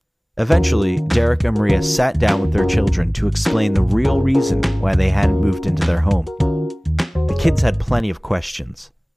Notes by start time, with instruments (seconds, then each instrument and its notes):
0.52 fingered electric bass D#2, fm electric piano C#4 F4 F#4 A#4, kick, closed hi-hat
0.82 closed hi-hat
0.97 fingered electric bass D#3, closed hi-hat
1.11 fingered electric bass D#2, snare, clap, closed hi-hat
1.26 closed hi-hat
1.40 kick, closed hi-hat
1.55 fm electric piano F#4 A#4, closed hi-hat
1.69 fingered electric bass D#3, fm electric piano C#4 F4 F#4 A#4, kick, closed hi-hat
1.99 closed hi-hat
2.15 fingered electric bass D#2, closed hi-hat
2.28 fm electric piano C#4 F4 F#4 A#4, snare, clap, closed hi-hat
2.44 fingered electric bass D#2
2.58 fingered electric bass F1, fm electric piano C#4 F4 F#4 A#4, closed hi-hat
2.73 fingered electric bass F#1, kick, closed hi-hat
2.87 fingered electric bass G#1, kick, closed hi-hat
3.17 fingered electric bass G#1, closed hi-hat
3.32 closed hi-hat
3.46 fm electric piano C#4 D#4 F#4 A#4, snare, clap, closed hi-hat
3.61 closed hi-hat
3.75 fingered electric bass A#1, kick, closed hi-hat
3.91 closed hi-hat
4.05 fingered electric bass F#1, fm electric piano C#4 F4 G#4 A#4, kick, closed hi-hat
4.35 fm electric piano C#4 F4 G#4 A#4, closed hi-hat
4.50 fingered electric bass G#1, closed hi-hat
4.64 fingered electric bass G#1, snare, clap, closed hi-hat
4.93 fingered electric bass C#2, kick, closed hi-hat
5.09 closed hi-hat
5.23 fingered electric bass D#2, fm electric piano C#4 F4 F#4 A#4, kick, closed hi-hat
5.53 closed hi-hat
5.68 fingered electric bass D#3, closed hi-hat
5.82 fingered electric bass D#2, snare, clap, closed hi-hat
5.97 closed hi-hat
6.11 kick, closed hi-hat
6.27 fm electric piano F#4 A#4, closed hi-hat
6.40 fingered electric bass D#3, fm electric piano C#4 F4 F#4 A#4, kick, closed hi-hat
6.70 closed hi-hat
6.85 fingered electric bass D#2, closed hi-hat
7.00 snare, clap, closed hi-hat
7.15 fingered electric bass D#2, fm electric piano F#4 C5
7.29 fingered electric bass F1, fm electric piano G#4 C#5, closed hi-hat
7.44 fingered electric bass F#1, fm electric piano A#4 D#5, kick, closed hi-hat
7.58 fingered electric bass G#1, kick, closed hi-hat
7.74 closed hi-hat
7.87 fingered electric bass G#1, closed hi-hat